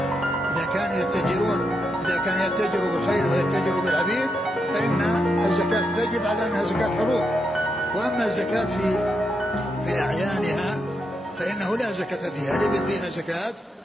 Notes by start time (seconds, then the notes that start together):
Already playing: F#1 C#2 C#4 B4 F5
0.00 C#5
0.12 B5
0.22 F6
0.34 B5
0.44 F6
0.56 B5
0.67 C#5
0.79 F5
0.90 B4
1.01 C#4
1.13 C#2
1.24 A#1
1.36 A#2
1.48 C#4
1.59 A#4
1.70 F#5
1.82 C#5
1.94 A#5
2.05 F#6
2.17 A#5
2.28 F#6
2.39 A#5
2.51 C#5
2.63 F#5
2.73 A#4
2.86 C#4
2.97 A#2
3.08 F#2
3.19 C#3
3.31 C#4
3.42 A#4
3.53 F#5
3.65 C#5
3.77 A#5
3.87 F#6
3.99 A#5
4.10 F#6
4.21 A#5
4.34 C#5
4.45 F#5
4.56 A#4
4.68 C#4
4.80 C#3
4.90 F2
5.02 F3
5.14 D4
5.25 A#4
5.38 G#5
5.49 D5
5.60 A#5
5.71 G#6
5.83 A#5
5.94 G#6
6.05 A#5
6.17 D5
6.28 G#5
6.40 A#4
6.52 D4
6.63 F3
6.75 D#2
6.87 A#2
6.98 D#4
7.09 A#4
7.21 F#5
7.32 D#5
7.44 A#5
7.55 F#6
7.66 A#5
7.78 F#6
7.90 A#5
8.02 D#5
8.13 F#5
8.25 A#4
8.36 D#4
8.49 A#2
8.58 B1
8.71 F#2
8.83 D#4
8.94 G#4
9.06 F#5
9.19 D#5
9.30 G#5
9.40 F#6
9.53 C2
9.65 C3
9.77 D#4
9.88 G#4
10.00 C#2
10.11 G#2
10.24 C#4
10.37 G#4
10.51 F#2
10.62 C#3
10.75 C#4
10.87 A#4
10.99 F#5
11.11 C#5
11.25 A#5
11.37 F#6
11.50 A#5
11.63 F#6
11.76 A#5
11.88 C#5
12.01 F#5
12.13 A#4
12.26 C#4
12.38 C#3
12.50 F#1 C#2 F#3 A#3 C#4 F#4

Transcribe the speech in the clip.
إذا كانوا يتجرون إذا كان يتجروا بالخيل ويتجروا بالعبيد فإن الزكاة تجب على أنها زكاة عروض وأما الزكاة في في أعيانها فإنه لا زكاة فيها. الإبل فيها زكاة